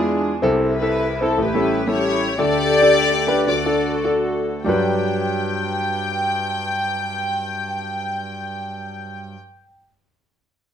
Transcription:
0.00 0.39 E2 medium
0.00 0.39 E3 medium
0.00 0.30 G#3 medium
0.00 0.40 B3 medium
0.00 0.31 D4 medium
0.00 0.40 D4 medium
0.00 0.31 E4 medium
0.00 0.31 F4 medium
0.00 0.28 G#4 medium
0.00 0.31 G#4 medium
0.42 1.35 C2 medium
0.42 1.35 C3 medium
0.42 0.72 C4 loud
0.42 0.72 E4 medium
0.42 0.73 A4 loud
0.76 1.36 E4 medium
0.76 1.20 B4 medium
0.82 1.04 C4 medium
0.82 1.04 E4 medium
0.82 1.05 A4 medium
1.21 1.38 C4 medium
1.21 1.38 E4 medium
1.21 1.38 A4 medium
1.21 1.40 A4 medium
1.38 2.35 A1 medium
1.38 2.35 A2 medium
1.38 1.88 E4 medium
1.38 1.88 G4 medium
1.38 1.90 B4 medium
1.54 1.78 G3 medium
1.54 1.79 A3 medium
1.54 1.79 C#4 medium
1.54 1.79 E4 medium
1.54 1.79 A4 medium
1.87 2.25 G3 medium
1.87 2.26 A3 medium
1.87 2.26 C#4 medium
1.87 2.26 E4 medium
1.87 2.36 E4 medium
1.87 2.36 G4 medium
1.87 2.26 A4 medium
1.91 2.37 C#5 loud
2.38 3.43 D2 medium
2.38 3.43 D3 medium
2.38 2.71 D4 medium
2.38 2.71 G4 medium
2.38 3.44 G4 medium
2.38 2.72 A4 medium
2.38 3.44 A4 medium
2.38 3.45 D5 loud
2.82 3.07 D4 medium
2.82 3.08 G4 medium
2.82 3.08 A4 medium
3.27 3.46 D4 medium
3.27 3.46 G4 medium
3.27 3.46 B4 loud
3.47 4.63 D2 medium
3.47 4.63 D3 medium
3.47 4.63 F#4 medium
3.47 4.63 A4 medium
3.47 4.02 D5 medium
3.66 3.94 D4 medium
3.66 3.94 F#4 medium
3.66 3.94 A4 medium
4.04 4.50 D4 medium
4.04 4.50 F#4 medium
4.04 4.51 A4 medium
4.64 9.34 G2 medium
4.64 9.34 F#3 medium
4.64 9.31 G3 medium
4.64 9.33 D4 medium
4.64 9.33 G5 loud
4.69 9.36 B4 loud

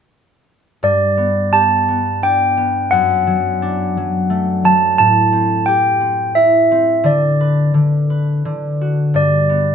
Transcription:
0.83 2.97 G2 medium
0.83 1.56 D5 medium
1.17 1.88 B3 soft
1.53 2.98 G4 soft
1.53 2.19 A5 medium
1.89 2.57 B3 soft
2.22 3.62 D4 soft
2.22 2.94 G5 medium
2.57 5.39 B3 soft
2.91 5.02 F#2 medium
2.91 4.67 F#5 medium
3.27 3.96 F#3 soft
3.62 6.42 D4 medium
3.97 4.63 F#3 soft
4.30 7.63 A3 medium
4.64 5.02 F#3 medium
4.64 4.97 A5 medium
4.98 7.09 A2 medium
4.98 5.63 A5 medium
5.33 6.00 C4 soft
5.66 8.03 G4 medium
5.66 6.31 G5 medium
6.00 6.71 C4 soft
6.35 8.97 E4 soft
6.35 7.06 E5 medium
6.71 7.47 C4 soft
7.04 7.73 D3 medium
7.04 7.71 D5 medium
7.41 8.10 B4 soft
7.74 8.44 D3 soft
8.10 9.75 B4 soft
8.45 9.20 D3 medium
8.81 9.20 F#4 soft
9.14 9.75 G2 medium
9.14 9.75 D5 medium
9.49 9.75 B3 soft

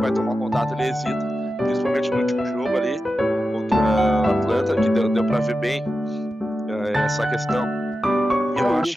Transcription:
0.00 0.50 A2 soft
0.00 0.48 A3 soft
0.00 0.48 C#4 soft
0.00 0.49 E4 soft
0.06 0.16 G4 soft
0.16 0.25 A4 medium
0.52 1.04 D3 soft
0.52 0.76 A5 medium
0.79 1.05 F#5 medium
1.06 1.44 A3 soft
1.06 1.44 D4 soft
1.06 1.45 F#4 soft
1.06 1.55 E5 medium
1.59 2.11 B2 medium
1.59 2.08 G3 soft
1.59 2.09 D4 soft
1.59 2.09 G4 soft
1.59 1.83 D5 medium
1.85 2.12 C#5 medium
2.12 2.64 B2 medium
2.12 2.36 B4 medium
2.38 2.65 E5 medium
2.66 3.04 G3 soft
2.66 3.04 E4 soft
2.66 3.04 G4 soft
2.66 2.89 D5 medium
3.05 3.18 B4 medium
3.19 3.70 A2 medium
3.19 3.67 A3 soft
3.19 3.68 E4 soft
3.19 3.68 G4 soft
3.19 3.71 C#5 medium
3.72 4.23 D2 medium
3.72 4.21 A3 soft
3.72 4.21 D4 soft
3.72 4.21 F#4 soft
3.72 3.95 A5 loud
3.97 4.24 F#5 medium
4.24 4.76 G2 medium
4.24 4.74 B3 soft
4.24 4.74 E4 soft
4.24 4.74 G4 soft
4.24 4.51 E5 medium
4.51 4.78 B4 medium
4.77 5.30 A2 soft
4.77 5.27 A3 soft
4.77 5.28 E4 soft
4.77 5.28 G4 soft
4.77 5.13 C#5 medium
5.18 5.31 E5 medium
5.30 5.84 D3 soft
5.30 6.68 D5 medium
5.86 6.25 A3 soft
5.86 6.25 D4 soft
5.86 6.26 F#4 soft
6.40 6.80 A3 soft
6.40 6.80 D4 soft
6.40 6.80 F#4 soft
6.95 7.47 D3 medium
6.95 7.21 A5 medium
6.95 7.20 F#6 medium
6.95 7.22 A6 medium
7.22 7.48 F#5 medium
7.22 7.38 F#6 medium
7.49 7.87 A3 soft
7.49 7.88 D4 soft
7.49 7.88 F#4 soft
7.49 7.99 E5 soft
7.49 7.98 E6 medium
8.04 8.55 B2 soft
8.04 8.53 G3 soft
8.04 8.53 D4 soft
8.04 8.54 G4 soft
8.04 8.29 D5 medium
8.04 8.29 B5 medium
8.04 8.30 D6 medium
8.30 8.56 C#5 medium
8.30 8.54 C#6 medium
8.56 8.85 B2 medium
8.56 8.82 B4 medium
8.56 8.82 G5 medium
8.56 8.80 B5 medium

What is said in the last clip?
vai tomar o contato, ele hesita. Principalmente no último jogo ali, contra Atlanta, que deu, deu para ver bem uh, essa questão. Eu acho